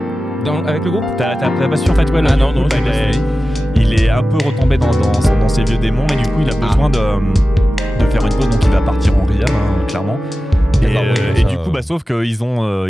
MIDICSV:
0, 0, Header, 1, 5, 480
1, 0, Start_track
1, 0, Tempo, 845070
1, 1058, Time_signature, 4, 2, 24, 8
1, 6518, End_track
2, 0, Start_track
2, 0, Title_t, "Ambient pad"
2, 0, Program_c, 0, 92
2, 0, Note_on_c, 0, 43, 80
2, 0, Note_on_c, 0, 53, 76
2, 0, Note_on_c, 0, 58, 73
2, 0, Note_on_c, 0, 60, 71
2, 0, Note_on_c, 0, 67, 89
2, 1040, Note_off_c, 0, 43, 0
2, 1040, Note_off_c, 0, 58, 0
2, 1041, Note_off_c, 0, 53, 0
2, 1041, Note_off_c, 0, 60, 0
2, 1041, Note_off_c, 0, 67, 0
2, 1058, Note_on_c, 0, 55, 82
2, 1058, Note_on_c, 0, 62, 74
2, 1059, Note_on_c, 0, 48, 72
2, 1059, Note_on_c, 0, 71, 85
2, 2959, Note_off_c, 0, 48, 0
2, 2959, Note_off_c, 0, 55, 0
2, 2959, Note_off_c, 0, 62, 0
2, 2960, Note_off_c, 0, 71, 0
2, 2980, Note_on_c, 0, 56, 82
2, 2980, Note_on_c, 0, 63, 71
2, 2980, Note_on_c, 0, 67, 72
2, 2981, Note_on_c, 0, 70, 91
2, 4880, Note_off_c, 0, 56, 0
2, 4880, Note_off_c, 0, 63, 0
2, 4880, Note_off_c, 0, 67, 0
2, 4881, Note_off_c, 0, 70, 0
2, 4900, Note_on_c, 0, 50, 77
2, 4900, Note_on_c, 0, 52, 80
2, 4900, Note_on_c, 0, 73, 75
2, 4901, Note_on_c, 0, 69, 86
2, 6518, Note_off_c, 0, 50, 0
2, 6518, Note_off_c, 0, 52, 0
2, 6518, Note_off_c, 0, 69, 0
2, 6518, Note_off_c, 0, 73, 0
2, 6518, End_track
3, 0, Start_track
3, 0, Title_t, "Grand piano"
3, 0, Program_c, 1, 0
3, 0, Control_c, 1, 64, 127
3, 0, Note_on_c, 1, 43, 79
3, 0, Note_on_c, 1, 53, 74
3, 0, Note_on_c, 1, 58, 77
3, 0, Note_on_c, 1, 60, 72
3, 0, Note_on_c, 1, 69, 87
3, 376, Note_off_c, 1, 43, 0
3, 378, Note_off_c, 1, 53, 0
3, 380, Note_off_c, 1, 58, 0
3, 382, Note_off_c, 1, 60, 0
3, 384, Note_off_c, 1, 69, 0
3, 580, Note_on_c, 1, 77, 68
3, 691, Note_off_c, 1, 77, 0
3, 702, Note_on_c, 1, 79, 67
3, 812, Note_off_c, 1, 79, 0
3, 813, Note_on_c, 1, 43, 72
3, 817, Note_on_c, 1, 53, 70
3, 821, Note_on_c, 1, 58, 69
3, 821, Note_on_c, 1, 82, 67
3, 825, Note_on_c, 1, 60, 65
3, 830, Note_on_c, 1, 65, 83
3, 1006, Note_off_c, 1, 43, 0
3, 1008, Note_off_c, 1, 53, 0
3, 1010, Note_off_c, 1, 58, 0
3, 1012, Note_off_c, 1, 60, 0
3, 1014, Note_off_c, 1, 65, 0
3, 1043, Note_off_c, 1, 82, 0
3, 1054, Note_on_c, 1, 50, 87
3, 1060, Note_on_c, 1, 59, 73
3, 1065, Note_on_c, 1, 60, 73
3, 1066, Control_c, 1, 64, 0
3, 1070, Note_on_c, 1, 67, 90
3, 1173, Control_c, 1, 64, 127
3, 1436, Note_off_c, 1, 50, 0
3, 1439, Note_off_c, 1, 59, 0
3, 1442, Note_off_c, 1, 60, 0
3, 1445, Note_off_c, 1, 67, 0
3, 1533, Note_on_c, 1, 50, 79
3, 1538, Note_on_c, 1, 59, 74
3, 1544, Note_on_c, 1, 60, 72
3, 1549, Note_on_c, 1, 67, 88
3, 2297, Note_off_c, 1, 50, 0
3, 2299, Note_off_c, 1, 59, 0
3, 2302, Note_off_c, 1, 60, 0
3, 2305, Note_off_c, 1, 67, 0
3, 2733, Note_on_c, 1, 50, 76
3, 2738, Note_on_c, 1, 59, 70
3, 2744, Note_on_c, 1, 60, 66
3, 2749, Note_on_c, 1, 66, 83
3, 2926, Note_off_c, 1, 50, 0
3, 2928, Note_off_c, 1, 59, 0
3, 2931, Note_off_c, 1, 60, 0
3, 2934, Note_off_c, 1, 66, 0
3, 2973, Note_on_c, 1, 51, 85
3, 2978, Note_on_c, 1, 56, 79
3, 2984, Note_on_c, 1, 58, 76
3, 2986, Control_c, 1, 64, 0
3, 2990, Note_on_c, 1, 67, 92
3, 3091, Control_c, 1, 64, 127
3, 3356, Note_off_c, 1, 51, 0
3, 3359, Note_off_c, 1, 56, 0
3, 3362, Note_off_c, 1, 58, 0
3, 3364, Note_off_c, 1, 67, 0
3, 3451, Note_on_c, 1, 51, 79
3, 3457, Note_on_c, 1, 56, 74
3, 3462, Note_on_c, 1, 58, 76
3, 3468, Note_on_c, 1, 67, 88
3, 4216, Note_off_c, 1, 51, 0
3, 4219, Note_off_c, 1, 56, 0
3, 4221, Note_off_c, 1, 58, 0
3, 4224, Note_off_c, 1, 67, 0
3, 4422, Note_on_c, 1, 72, 64
3, 4425, Note_on_c, 1, 63, 55
3, 4534, Note_off_c, 1, 72, 0
3, 4536, Note_off_c, 1, 63, 0
3, 4542, Note_on_c, 1, 70, 65
3, 4546, Note_on_c, 1, 62, 61
3, 4654, Note_off_c, 1, 70, 0
3, 4656, Note_off_c, 1, 62, 0
3, 4661, Note_on_c, 1, 68, 70
3, 4665, Note_on_c, 1, 60, 59
3, 4774, Note_off_c, 1, 68, 0
3, 4776, Note_off_c, 1, 60, 0
3, 4782, Note_on_c, 1, 67, 65
3, 4785, Note_on_c, 1, 58, 52
3, 4892, Note_on_c, 1, 52, 87
3, 4898, Note_on_c, 1, 61, 77
3, 4904, Note_on_c, 1, 62, 73
3, 4905, Control_c, 1, 64, 0
3, 4910, Note_on_c, 1, 69, 92
3, 5008, Note_off_c, 1, 67, 0
3, 5010, Note_off_c, 1, 58, 0
3, 5010, Control_c, 1, 64, 127
3, 5276, Note_off_c, 1, 52, 0
3, 5279, Note_off_c, 1, 61, 0
3, 5282, Note_off_c, 1, 62, 0
3, 5284, Note_off_c, 1, 69, 0
3, 5373, Note_on_c, 1, 52, 81
3, 5378, Note_on_c, 1, 61, 74
3, 5383, Note_on_c, 1, 62, 73
3, 5388, Note_on_c, 1, 69, 91
3, 6136, Note_off_c, 1, 52, 0
3, 6139, Note_off_c, 1, 61, 0
3, 6142, Note_off_c, 1, 62, 0
3, 6144, Note_off_c, 1, 69, 0
3, 6341, Note_on_c, 1, 69, 66
3, 6345, Note_on_c, 1, 61, 56
3, 6518, Note_off_c, 1, 61, 0
3, 6518, Note_off_c, 1, 69, 0
3, 6518, End_track
4, 0, Start_track
4, 0, Title_t, "808-style bass"
4, 0, Program_c, 2, 38
4, 1060, Note_on_c, 2, 33, 102
4, 1290, Note_off_c, 2, 33, 0
4, 1302, Note_on_c, 2, 33, 103
4, 2117, Note_off_c, 2, 33, 0
4, 2139, Note_on_c, 2, 45, 99
4, 2599, Note_off_c, 2, 45, 0
4, 2623, Note_on_c, 2, 40, 100
4, 2966, Note_off_c, 2, 40, 0
4, 2981, Note_on_c, 2, 29, 108
4, 3797, Note_off_c, 2, 29, 0
4, 3818, Note_on_c, 2, 29, 89
4, 4164, Note_off_c, 2, 29, 0
4, 4181, Note_on_c, 2, 29, 84
4, 4525, Note_off_c, 2, 29, 0
4, 4543, Note_on_c, 2, 29, 106
4, 4887, Note_off_c, 2, 29, 0
4, 4901, Note_on_c, 2, 35, 106
4, 5130, Note_off_c, 2, 35, 0
4, 5143, Note_on_c, 2, 35, 110
4, 5601, Note_off_c, 2, 35, 0
4, 5980, Note_on_c, 2, 35, 96
4, 6094, Note_off_c, 2, 35, 0
4, 6101, Note_on_c, 2, 47, 94
4, 6445, Note_off_c, 2, 47, 0
4, 6463, Note_on_c, 2, 35, 100
4, 6518, Note_off_c, 2, 35, 0
4, 6518, End_track
5, 0, Start_track
5, 0, Title_t, "Drums"
5, 1058, Note_on_c, 9, 42, 60
5, 1059, Note_on_c, 9, 36, 109
5, 1115, Note_off_c, 9, 42, 0
5, 1116, Note_off_c, 9, 36, 0
5, 1298, Note_on_c, 9, 42, 62
5, 1301, Note_on_c, 9, 36, 91
5, 1355, Note_off_c, 9, 42, 0
5, 1357, Note_off_c, 9, 36, 0
5, 1538, Note_on_c, 9, 26, 119
5, 1538, Note_on_c, 9, 42, 73
5, 1595, Note_off_c, 9, 26, 0
5, 1595, Note_off_c, 9, 42, 0
5, 1778, Note_on_c, 9, 42, 76
5, 1835, Note_off_c, 9, 42, 0
5, 2019, Note_on_c, 9, 42, 66
5, 2076, Note_off_c, 9, 42, 0
5, 2137, Note_on_c, 9, 36, 83
5, 2194, Note_off_c, 9, 36, 0
5, 2258, Note_on_c, 9, 42, 71
5, 2259, Note_on_c, 9, 36, 102
5, 2315, Note_off_c, 9, 42, 0
5, 2316, Note_off_c, 9, 36, 0
5, 2499, Note_on_c, 9, 26, 107
5, 2499, Note_on_c, 9, 42, 59
5, 2555, Note_off_c, 9, 42, 0
5, 2556, Note_off_c, 9, 26, 0
5, 2621, Note_on_c, 9, 36, 91
5, 2678, Note_off_c, 9, 36, 0
5, 2738, Note_on_c, 9, 42, 38
5, 2795, Note_off_c, 9, 42, 0
5, 2798, Note_on_c, 9, 42, 46
5, 2855, Note_off_c, 9, 42, 0
5, 2859, Note_on_c, 9, 42, 57
5, 2915, Note_off_c, 9, 42, 0
5, 2919, Note_on_c, 9, 42, 67
5, 2976, Note_off_c, 9, 42, 0
5, 2979, Note_on_c, 9, 42, 63
5, 2980, Note_on_c, 9, 36, 108
5, 3036, Note_off_c, 9, 42, 0
5, 3037, Note_off_c, 9, 36, 0
5, 3219, Note_on_c, 9, 42, 60
5, 3276, Note_off_c, 9, 42, 0
5, 3459, Note_on_c, 9, 26, 122
5, 3459, Note_on_c, 9, 42, 75
5, 3516, Note_off_c, 9, 26, 0
5, 3516, Note_off_c, 9, 42, 0
5, 3699, Note_on_c, 9, 42, 71
5, 3756, Note_off_c, 9, 42, 0
5, 3817, Note_on_c, 9, 36, 94
5, 3874, Note_off_c, 9, 36, 0
5, 3939, Note_on_c, 9, 42, 67
5, 3996, Note_off_c, 9, 42, 0
5, 4178, Note_on_c, 9, 42, 71
5, 4179, Note_on_c, 9, 36, 102
5, 4235, Note_off_c, 9, 42, 0
5, 4236, Note_off_c, 9, 36, 0
5, 4299, Note_on_c, 9, 36, 91
5, 4356, Note_off_c, 9, 36, 0
5, 4419, Note_on_c, 9, 26, 105
5, 4419, Note_on_c, 9, 42, 56
5, 4476, Note_off_c, 9, 26, 0
5, 4476, Note_off_c, 9, 42, 0
5, 4542, Note_on_c, 9, 36, 92
5, 4598, Note_off_c, 9, 36, 0
5, 4659, Note_on_c, 9, 42, 37
5, 4716, Note_off_c, 9, 42, 0
5, 4719, Note_on_c, 9, 42, 47
5, 4776, Note_off_c, 9, 42, 0
5, 4779, Note_on_c, 9, 42, 54
5, 4836, Note_off_c, 9, 42, 0
5, 4839, Note_on_c, 9, 42, 64
5, 4896, Note_off_c, 9, 42, 0
5, 4900, Note_on_c, 9, 36, 109
5, 4900, Note_on_c, 9, 42, 59
5, 4956, Note_off_c, 9, 42, 0
5, 4957, Note_off_c, 9, 36, 0
5, 5139, Note_on_c, 9, 42, 63
5, 5142, Note_on_c, 9, 36, 84
5, 5196, Note_off_c, 9, 42, 0
5, 5198, Note_off_c, 9, 36, 0
5, 5380, Note_on_c, 9, 26, 119
5, 5380, Note_on_c, 9, 42, 73
5, 5437, Note_off_c, 9, 26, 0
5, 5437, Note_off_c, 9, 42, 0
5, 5619, Note_on_c, 9, 42, 76
5, 5676, Note_off_c, 9, 42, 0
5, 5860, Note_on_c, 9, 42, 65
5, 5917, Note_off_c, 9, 42, 0
5, 5978, Note_on_c, 9, 36, 81
5, 6035, Note_off_c, 9, 36, 0
5, 6099, Note_on_c, 9, 36, 104
5, 6099, Note_on_c, 9, 42, 73
5, 6156, Note_off_c, 9, 36, 0
5, 6156, Note_off_c, 9, 42, 0
5, 6339, Note_on_c, 9, 26, 107
5, 6339, Note_on_c, 9, 42, 58
5, 6396, Note_off_c, 9, 26, 0
5, 6396, Note_off_c, 9, 42, 0
5, 6462, Note_on_c, 9, 36, 95
5, 6518, Note_off_c, 9, 36, 0
5, 6518, End_track
0, 0, End_of_file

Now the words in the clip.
Dans- avec le groupe? T'as t'as- t'as pas su en fait, ouais, là, Ah du non, coup, non, bah, j'ai il, pas est, suivi. il est un peu retombé dans, dans, ses vieux démons et du coup, il a besoin de, de faire une pause, donc il va partir en rehab, hein, clairement. Et, D'accord, oui, bon, euh, et ça, du coup, euh, bah, sauf qu'ils ont, euh,